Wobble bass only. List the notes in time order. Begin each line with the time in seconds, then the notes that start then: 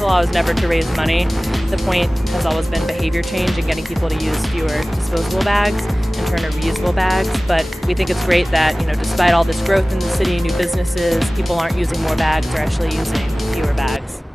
0.09 A1
0.23 B1
0.33 A1
0.57 B1
0.95 A1
1.44 A1
1.78 A1
2.27 A1
2.75 G1
3.37 A1
3.96 A1
4.10 B1
4.20 A1
4.44 B1
4.82 A1
5.31 A1
5.65 A1
6.14 A1
6.62 G1
6.76 G1
7.00 A1
7.83 A1
7.97 B1
8.07 A1
8.31 B1
8.69 A1
9.18 A1
9.52 A1
10.01 A1
10.49 G1
11.11 A1
11.70 A1
11.84 B1
11.94 A1
12.19 B1
12.57 A1
13.05 A1
13.40 A1
13.88 A1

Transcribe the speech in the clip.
the law is never to raise money. The point has always been behavior change and getting people to use fewer disposable bags and turn to reusable bags. But we think it's great that, you know, despite all this growth in the city, new businesses, people aren't using more bags, they're actually using fewer bags.